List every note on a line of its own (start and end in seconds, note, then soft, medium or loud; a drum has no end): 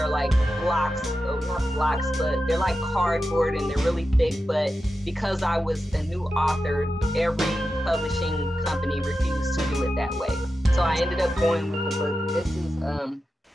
0.00 0.45 C2 medium
0.00 0.30 C5 medium
0.31 1.06 C5 medium
0.31 kick medium
0.31 ride medium
0.48 0.99 G1 medium
1.03 1.54 B1 medium
1.03 1.59 A#4 medium
1.03 closed hi-hat soft
1.41 open hi-hat soft
1.58 2.63 C2 medium
1.58 1.97 A#4 medium
1.58 kick soft
1.58 open hi-hat soft
1.97 2.50 C5 medium
2.13 closed hi-hat soft
2.50 2.68 C5 medium
2.50 open hi-hat soft
2.66 3.71 G1 medium
2.66 3.06 A#4 medium
2.66 kick soft
2.66 open hi-hat soft
3.06 3.73 G4 medium
3.22 closed hi-hat soft
3.59 open hi-hat soft
3.76 4.26 C2 medium
3.76 kick soft
3.76 snare soft
3.76 open hi-hat soft
4.13 kick soft
4.29 4.80 G2 medium
4.29 closed hi-hat soft
4.67 open hi-hat soft
4.83 5.89 G1 medium
4.83 kick soft
4.83 open hi-hat soft
5.39 closed hi-hat soft
5.75 open hi-hat soft
5.92 6.97 F1 medium
5.92 kick soft
5.92 open hi-hat soft
6.31 7.05 G#4 medium
6.48 closed hi-hat soft
7.01 7.70 G#1 medium
7.01 7.18 A#4 medium
7.01 kick soft
7.01 open hi-hat soft
7.39 7.90 C5 medium
7.39 snare medium
7.39 ride medium
7.73 7.90 C2 medium
7.90 8.08 G1 medium
7.90 8.67 A#4 medium
7.90 open hi-hat soft
8.10 9.15 F1 medium
8.10 kick soft
8.10 open hi-hat soft
8.64 8.99 C5 medium
8.64 closed hi-hat soft
9.00 9.69 C5 medium
9.00 open hi-hat soft
9.19 10.07 C2 medium
9.19 kick soft
9.19 open hi-hat soft
9.57 snare soft
9.72 10.29 G#4 medium
9.72 closed hi-hat soft
10.10 10.19 C2 soft
10.10 open hi-hat soft
10.28 11.33 C2 medium
10.28 10.44 A#4 medium
10.28 kick soft
10.28 open hi-hat soft
10.65 11.33 C5 medium
10.65 kick medium
10.65 ride medium
11.19 open hi-hat soft
11.36 12.41 G2 medium
11.36 11.53 D#5 loud
11.36 kick soft
11.36 open hi-hat soft
11.74 12.41 A#4 medium
11.91 closed hi-hat soft
12.28 open hi-hat soft
12.45 12.99 D#2 medium
12.45 kick soft
12.45 open hi-hat soft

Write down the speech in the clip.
are like blocks, oh, not blocks, but they're like cardboard and they're really thick. But because I was a new author, every publishing company refused to do it that way. So I ended up going with the book. This is um,